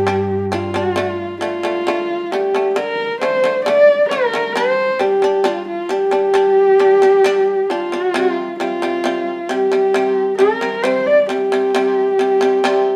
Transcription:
0.00 1.06 G2 medium
0.00 0.45 G4 loud
0.07 0.43 G3 medium
0.07 0.44 D4 loud
0.52 0.70 G3 medium
0.52 0.71 D4 medium
0.52 1.39 F4 medium
0.74 0.93 G3 medium
0.74 0.93 D4 medium
0.96 1.33 D3 medium
0.96 1.33 A3 loud
1.41 1.60 D3 medium
1.41 1.60 A3 medium
1.41 2.33 F4 loud
1.63 1.82 D3 medium
1.63 1.83 A3 medium
1.87 2.23 D3 medium
1.87 2.24 A3 medium
2.32 2.50 D3 medium
2.32 2.51 A3 medium
2.32 2.78 G4 medium
2.55 2.73 D3 medium
2.55 2.73 A3 medium
2.76 3.13 D3 medium
2.76 3.20 A#4 loud
3.21 3.40 D3 medium
3.21 3.40 A3 medium
3.21 3.63 C5 medium
3.44 3.62 D3 medium
3.44 3.63 A3 medium
3.65 4.02 D3 medium
3.65 4.03 A3 medium
3.65 4.08 D5 loud
4.09 4.30 D3 medium
4.09 4.30 A3 medium
4.09 4.54 A#4 medium
4.33 4.52 D3 medium
4.33 4.53 A3 medium
4.53 4.92 G3 medium
4.53 5.01 C5 loud
4.57 4.93 D4 loud
4.99 5.18 G3 medium
4.99 5.19 D4 medium
4.99 5.46 G4 medium
5.22 5.41 G3 medium
5.22 5.42 D4 medium
5.44 5.81 G3 medium
5.44 5.82 D4 medium
5.44 5.67 F4 medium
5.68 5.92 F4 medium
5.89 6.08 G3 medium
5.89 6.09 D4 medium
5.89 7.71 G4 loud
6.11 6.31 G3 medium
6.11 6.31 D4 medium
6.34 6.71 G3 medium
6.34 6.72 D4 loud
6.79 6.98 G3 medium
6.79 6.99 D4 medium
7.02 7.21 G3 medium
7.02 7.21 D4 medium
7.24 7.61 G3 loud
7.24 7.62 D4 loud
7.70 7.88 G3 medium
7.70 7.89 D4 medium
7.70 8.58 F4 medium
7.92 8.11 G3 medium
7.92 8.11 D4 medium
8.14 8.51 C3 medium
8.14 8.52 G3 loud
8.59 8.78 C3 medium
8.59 8.79 G3 medium
8.59 9.50 F4 medium
8.82 9.01 C3 medium
8.82 9.01 G3 medium
9.04 9.41 C3 medium
9.04 9.41 G3 medium
9.49 9.68 C3 medium
9.49 9.69 G3 medium
9.49 10.37 G4 medium
9.72 9.90 C3 medium
9.72 9.91 G3 medium
9.94 10.31 C3 medium
9.94 10.31 G3 loud
10.38 10.57 C3 medium
10.38 10.58 G3 medium
10.38 10.84 A#4 medium
10.61 10.80 C3 medium
10.61 10.80 G3 medium
10.82 11.20 C3 medium
10.82 11.21 G3 medium
10.82 11.08 C5 medium
11.06 11.28 D5 medium
11.26 11.47 C3 medium
11.26 11.48 G3 medium
11.26 12.96 G4 medium
11.52 11.70 C3 medium
11.52 11.71 G3 medium
11.75 12.11 C3 medium
11.75 12.11 G3 medium
12.19 12.37 C3 medium
12.19 12.38 G3 medium
12.41 12.59 C3 medium
12.41 12.60 G3 medium
12.64 12.96 C3 medium
12.64 12.96 G3 loud

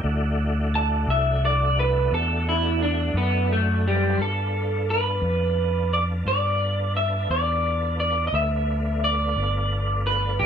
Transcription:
0.03 1.04 D2 medium
0.03 3.88 A3 medium
0.03 3.97 D4 medium
0.03 4.00 E4 medium
0.03 4.14 F#4 medium
0.75 1.08 A5 loud
1.07 2.08 C2 loud
1.07 1.42 E5 medium
1.45 1.77 D5 medium
1.79 2.11 B4 medium
2.12 3.12 E2 loud
2.12 2.46 A4 loud
2.49 2.81 E4 loud
2.82 3.15 D4 medium
3.14 4.15 F#2 loud
3.14 3.49 B3 medium
3.53 3.84 A3 loud
3.87 4.11 G3 medium
3.87 4.19 G3 loud
3.87 4.12 A3 medium
3.92 4.13 B3 medium
3.92 4.15 C4 medium
3.98 4.16 D4 medium
3.98 4.18 E4 medium
4.03 4.16 F4 medium
4.03 4.21 G4 medium
4.09 4.16 A4 medium
4.09 4.23 B4 medium
4.15 5.19 G2 medium
4.15 8.28 B3 medium
4.15 8.28 D4 medium
4.15 8.29 F4 medium
4.15 8.29 A4 medium
4.15 4.25 C5 medium
4.22 4.85 A4 medium
4.90 5.93 B4 medium
5.22 6.22 F2 medium
5.93 6.02 D5 medium
6.26 7.26 G2 medium
6.26 6.92 D5 loud
6.97 7.31 E5 medium
7.29 8.30 E2 medium
7.29 7.99 D5 medium
8.00 8.25 D5 medium
8.27 8.33 D#5 medium
8.33 9.33 D2 medium
8.33 10.45 A3 medium
8.33 10.45 B3 medium
8.33 10.45 D4 medium
8.33 10.45 F4 medium
8.33 9.04 E5 loud
9.04 10.06 D5 loud
9.36 10.37 G1 medium
10.07 10.42 B4 medium
10.39 10.45 A1 medium
10.39 10.45 G4 medium

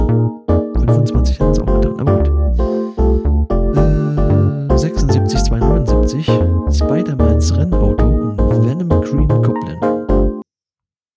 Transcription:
0.00 0.36 A#3 medium
0.00 0.36 D#4 medium
0.00 0.36 G#4 medium
0.00 0.37 A#4 medium
0.09 0.27 A#2 loud
0.48 0.58 F2 medium
0.48 0.79 A#3 medium
0.48 0.79 D#4 medium
0.48 0.79 G#4 medium
0.48 0.79 D5 medium
0.75 0.84 A#1 loud
0.88 1.06 A#2 loud
0.88 1.29 A#3 medium
0.88 1.30 D#4 medium
0.88 1.30 G#4 medium
0.88 1.30 D5 medium
1.14 1.33 C2 loud
1.40 1.59 F1 medium
1.40 1.61 A#3 medium
1.40 1.61 D#4 medium
1.40 1.61 G#4 medium
1.40 1.61 C5 medium
1.67 1.85 G1 loud
1.67 1.98 A3 medium
1.67 1.98 F4 medium
1.67 1.98 G4 medium
1.67 1.98 C5 loud
2.07 2.16 G2 loud
2.07 2.47 A3 medium
2.07 2.47 F4 medium
2.07 2.47 G4 medium
2.07 2.47 D5 loud
2.20 2.48 D2 loud
2.46 2.65 A#1 medium
2.59 2.89 A3 medium
2.59 2.90 F4 medium
2.59 2.90 G4 medium
2.59 2.90 C5 loud
2.97 3.17 C2 medium
2.97 3.39 A3 medium
2.97 3.39 F4 medium
2.97 3.40 G4 medium
2.97 3.40 A4 medium
3.25 3.43 D2 loud
3.50 3.69 F1 medium
3.50 3.71 A3 medium
3.50 3.71 F4 medium
3.50 3.71 G4 medium
3.50 3.71 D5 medium
3.76 3.96 G1 loud
3.76 4.08 A3 medium
3.76 4.08 F4 medium
3.76 4.08 G4 medium
3.76 4.08 D5 loud
4.17 4.26 G1 medium
4.17 4.57 A3 medium
4.17 4.57 F4 medium
4.17 4.57 G4 medium
4.17 4.58 D5 loud
4.30 4.48 G2 loud
4.69 4.79 C2 medium
4.69 5.00 A3 medium
4.69 5.00 F4 medium
4.69 5.00 G4 medium
4.69 5.00 C5 loud
4.97 5.05 G1 loud
5.09 5.27 G2 medium
5.09 5.50 A3 medium
5.09 5.50 F4 medium
5.09 5.50 G4 medium
5.09 5.50 A4 medium
5.09 5.17 A5 medium
5.18 5.34 G5 medium
5.35 5.54 G1 medium
5.35 5.68 F5 medium
5.61 5.80 G#1 medium
5.61 5.82 A3 medium
5.61 5.82 F4 medium
5.61 5.82 G4 medium
5.61 5.82 A4 loud
5.70 5.87 D5 medium
5.87 6.06 A#1 loud
5.87 6.18 A#3 medium
5.87 6.18 D#4 medium
5.87 6.18 G#4 medium
5.87 6.19 C5 medium
6.28 6.37 A#2 medium
6.28 6.68 A#3 medium
6.28 6.68 D#4 medium
6.28 6.68 G#4 medium
6.28 6.68 C5 loud
6.40 6.59 F2 loud
6.67 6.85 D2 medium
6.80 7.11 A#3 medium
6.80 7.11 D#4 medium
6.80 7.11 G#4 medium
6.80 7.11 D#5 loud
7.19 7.47 D#2 loud
7.19 7.61 A#3 medium
7.19 7.61 D#4 medium
7.19 7.61 G#4 medium
7.19 7.61 D5 medium
7.45 7.64 F2 medium
7.72 7.90 G#1 medium
7.72 7.93 A#3 medium
7.72 7.93 D#4 medium
7.72 7.93 G#4 medium
7.72 7.93 C5 loud
7.98 8.17 A#1 loud
7.98 8.29 A#3 medium
7.98 8.29 D#4 medium
7.98 8.29 G#4 medium
7.98 8.29 D#5 loud
8.38 8.47 A#1 loud
8.38 8.78 A#3 medium
8.38 8.78 D#4 medium
8.38 8.79 G#4 medium
8.38 8.79 C5 loud
8.51 8.69 A#2 loud
8.90 9.00 F2 medium
8.90 9.21 A#3 medium
8.90 9.21 D#4 medium
8.90 9.21 G#4 medium
8.90 9.21 C5 loud
9.18 9.26 A#1 loud
9.29 9.48 A#2 loud
9.29 9.71 A#3 medium
9.29 9.71 D#4 medium
9.29 9.71 G#4 medium
9.29 9.71 C5 loud
9.56 9.80 A#5 medium
9.82 10.03 A#3 medium
9.82 10.03 D#4 medium
9.82 10.03 G#4 medium
9.82 10.03 C5 loud
9.82 10.07 F5 medium
10.09 10.27 G1 loud
10.09 10.39 A3 medium
10.09 10.39 D4 medium
10.09 10.40 F4 medium
10.09 10.40 G4 medium
10.09 10.40 C5 medium

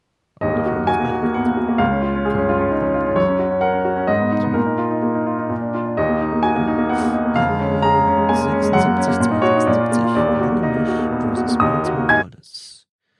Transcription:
0.41 1.76 D#2 medium
0.41 0.88 D#5 medium
0.53 0.72 A#3 soft
0.66 0.84 F#4 soft
0.76 0.95 A#3 soft
0.87 1.06 F#4 soft
0.87 1.34 G#5 medium
0.99 1.18 A#3 soft
1.11 1.30 F#4 soft
1.23 1.41 A#3 soft
1.34 1.46 B3 soft
1.34 1.80 F#5 medium
1.46 1.64 A#3 soft
1.57 1.75 F#4 soft
1.69 1.80 A#3 soft
1.78 3.12 C#2 medium
1.78 2.93 F5 medium
1.92 2.10 C#4 soft
2.02 2.21 F4 soft
2.15 2.33 C#4 soft
2.25 2.44 G#4 medium
2.37 2.55 C#4 soft
2.49 2.67 F4 medium
2.59 2.78 C#4 medium
2.71 2.83 D#4 soft
2.82 3.00 C#4 soft
2.94 3.12 F4 soft
3.05 3.17 C#4 soft
3.16 4.06 F#2 medium
3.16 3.62 C#5 medium
3.29 3.47 C#4 soft
3.39 3.58 F#4 soft
3.50 3.69 C#4 soft
3.61 3.81 A#4 soft
3.61 4.08 F#5 medium
3.73 3.92 C#4 soft
3.85 4.04 F#4 medium
3.96 4.09 C#4 soft
4.07 4.54 G#2 medium
4.07 4.55 D#5 medium
4.20 4.39 B3 soft
4.32 4.51 D#4 soft
4.43 4.56 B3 soft
4.54 5.47 A#2 soft
4.54 5.73 A#4 medium
4.66 4.86 D#4 soft
4.78 4.98 F4 soft
4.90 5.10 D#4 soft
5.02 5.22 A#3 soft
5.15 5.34 D#4 soft
5.26 5.45 F4 soft
5.39 5.50 D#4 soft
5.50 5.96 A#2 soft
5.62 5.81 D4 soft
5.74 5.93 F4 soft
5.86 5.98 D4 soft
5.97 7.33 D#2 medium
5.97 6.44 D#5 medium
6.09 6.28 A#3 soft
6.21 6.40 D#4 soft
6.33 6.51 A#3 soft
6.43 6.63 F#4 soft
6.43 6.90 G#5 medium
6.55 6.74 A#3 soft
6.67 6.86 D#4 medium
6.78 6.97 A#3 soft
6.89 7.02 B3 soft
6.89 7.36 F#5 medium
7.02 7.21 A#3 soft
7.14 7.33 D#4 soft
7.25 7.37 A#3 soft
7.36 8.71 F2 medium
7.36 7.83 F5 medium
7.49 7.67 G#3 soft
7.60 7.79 C#4 medium
7.72 7.90 G#3 soft
7.82 8.02 G#4 medium
7.82 8.29 A#5 medium
7.96 8.14 G#3 soft
8.07 8.25 C#4 medium
8.18 8.36 G#3 medium
8.29 8.41 A#3 soft
8.29 8.75 G#5 medium
8.41 8.59 G#3 soft
8.52 8.71 C#4 medium
8.63 8.75 G#3 medium
8.73 9.19 F#2 medium
8.73 9.43 F#5 medium
8.86 9.05 A#3 soft
8.98 9.16 C#4 medium
9.08 9.20 A#3 medium
9.20 9.65 A#2 medium
9.31 9.50 D#4 medium
9.42 9.62 F#4 medium
9.42 9.66 C#5 medium
9.56 9.67 D#4 medium
9.66 10.14 A#2 medium
9.66 10.14 D5 medium
9.80 9.99 F4 soft
9.91 10.11 A#3 soft
10.04 10.16 F4 soft
10.15 11.57 D#2 medium
10.15 10.64 D5 medium
10.28 10.47 A#3 soft
10.41 10.60 F#4 soft
10.52 10.71 A#3 soft
10.63 10.83 D#4 soft
10.63 11.36 D#5 soft
10.76 10.96 A#3 soft
10.88 11.08 F#4 medium
10.99 11.19 A#3 medium
11.12 11.24 B3 soft
11.24 11.44 A#3 soft
11.37 11.56 F#4 soft
11.49 11.61 A#3 soft
11.60 12.23 D#2 medium
11.60 12.05 D#5 soft
11.60 12.08 D#6 medium
11.74 11.92 A#3 soft
11.86 12.04 F#4 soft
11.97 12.16 A#3 soft
12.09 12.23 D#4 medium
12.09 12.23 G#5 medium
12.09 12.23 G#6 medium

